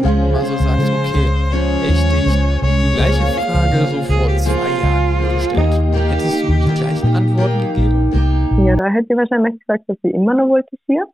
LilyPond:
<<
  \new Staff \with { instrumentName = "Violin" } { \time 4/4 \key des \lydian \tempo 4 = 82 r8 c''4. des''4. des''8~ | des''8 f''4 r2 r8 | r1 | }
  \new Staff \with { instrumentName = "Reed electric piano" } { \time 4/4 \key des \lydian <des' aes' f''>1 | <bes aes' des''>2.~ <bes aes' des''>8 <bes g' ees''>8~ | <bes g' ees''>2.~ <bes g' ees''>8 r8 | }
  \new Staff \with { instrumentName = "Cello" } { \time 4/4 \key des \lydian r1 | r4. aes'16 g'16 f'4. ees'8 | g'2 r2 | }
  \new Staff \with { instrumentName = "Steel-string acoustic guitar" } { \time 4/4 \key des \lydian <des f aes des' aes'>8 <aes des' aes'>8 <f aes des' aes'>8 <aes des' aes'>8 <des f aes des' aes'>4 <f aes des' aes'>8 <aes des' aes'>8 | <des f bes f' aes'>8 <bes f' aes'>8 <f bes f' aes'>4 <des f bes f' aes'>4 <f bes f' aes'>8 <bes ees' g'>8 | <ees bes ees' g'>8 <bes ees' g'>8 <ees bes ees' g'>8 <bes ees' g'>8 <ees bes ees' g'>4 <ees bes ees' g'>4 | }
  \new Staff \with { instrumentName = "Fingered electric bass" } { \clef bass \time 4/4 \key des \lydian des,8 r16 des,16 des8 des,4 ees,8 des,8 c,8 | des,8 r16 des,16 des8 des,8. r16 des,4 ees,8~ | ees,8 r16 ees,16 ees8 bes,4 bes,,8 c,8 bes,,8 | }
>>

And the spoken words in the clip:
und mal so sagst, okay, hätte ich dich die gleiche Frage so vor zwei Jahren gestellt, hättest du die gleichen Antworten gegeben? Ja, da hätte ich wahrscheinlich gesagt, dass ich immer noch voltigiere.